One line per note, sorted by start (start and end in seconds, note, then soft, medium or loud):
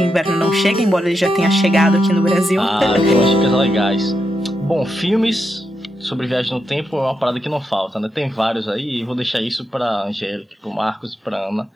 0.00 0.28 E5 medium
0.26 0.77 G4 soft
0.42 0.76 G3 soft
0.74 1.24 A4 soft
1.24 1.77 G4 soft
1.41 1.73 G3 soft
1.74 2.29 G3 soft
2.27 2.80 G4 soft
2.80 6.91 C2 soft
2.88 6.99 G2 soft
2.97 7.08 E3 soft
3.05 7.17 G3 soft
3.13 7.25 C4 soft
3.22 7.34 E4 soft